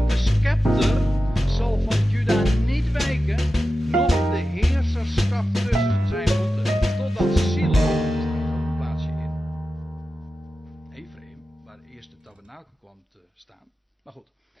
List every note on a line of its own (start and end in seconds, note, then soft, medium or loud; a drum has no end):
0.00 0.24 A#1 medium
0.09 snare soft
0.26 0.79 G#1 medium
0.26 brush sweep soft
0.26 kick soft
0.26 snare soft
0.65 1.33 C3 medium
0.65 1.33 F3 medium
0.65 1.33 A#3 medium
0.65 1.33 D#4 medium
0.81 1.34 G1 medium
0.81 kick soft
0.81 snare medium
0.81 hi-hat pedal medium
1.36 1.89 F1 medium
1.36 brush sweep soft
1.36 kick soft
1.36 snare soft
1.90 2.43 G#1 medium
1.90 kick soft
1.90 snare medium
1.90 hi-hat pedal soft
2.28 2.43 D3 medium
2.28 2.44 G3 medium
2.28 2.44 C4 medium
2.28 2.44 F4 medium
2.28 snare soft
2.45 2.98 A#1 medium
2.45 brush sweep medium
2.45 kick soft
2.45 snare soft
2.99 3.52 D2 medium
2.99 kick soft
2.99 snare medium
2.99 hi-hat pedal medium
3.38 snare soft
3.54 4.07 D#2 medium
3.54 brush sweep medium
3.54 kick soft
3.54 snare soft
3.94 4.09 F4 medium
3.94 4.09 F5 medium
4.09 4.62 F2 medium
4.09 4.33 D#4 medium
4.09 4.33 G4 medium
4.09 4.33 A#4 medium
4.09 4.33 D#5 medium
4.09 kick soft
4.09 snare medium
4.09 hi-hat pedal soft
4.62 5.16 D#2 medium
4.62 brush sweep soft
4.62 kick soft
4.62 snare soft
5.17 5.70 G2 medium
5.17 kick soft
5.17 snare medium
5.17 hi-hat pedal soft
5.55 snare soft
5.72 5.90 A#2 medium
5.72 6.10 E5 medium
5.72 brush sweep soft
5.72 kick soft
5.72 snare soft
5.90 6.08 G2 medium
6.09 6.26 D#2 medium
6.09 6.27 G#4 medium
6.26 6.80 G#2 medium
6.26 6.65 C#5 medium
6.26 kick soft
6.26 snare medium
6.26 hi-hat pedal medium
6.65 7.17 D#5 medium
6.65 snare soft
6.81 7.17 G2 medium
6.81 brush sweep soft
6.81 kick soft
6.81 snare soft
7.19 7.74 D3 medium
7.19 7.74 G3 medium
7.19 7.74 C4 medium
7.19 7.74 F4 medium
7.19 muted upright bass stroke soft
7.36 7.73 F2 medium
7.36 kick soft
7.36 snare medium
7.36 hi-hat pedal medium
7.62 12.15 D#2 medium
7.70 12.22 D#2 medium
7.70 12.23 D#3 medium
7.70 kick medium
7.74 12.25 D#5 medium
7.74 crash medium
7.79 12.31 D3 medium
7.87 12.40 G4 medium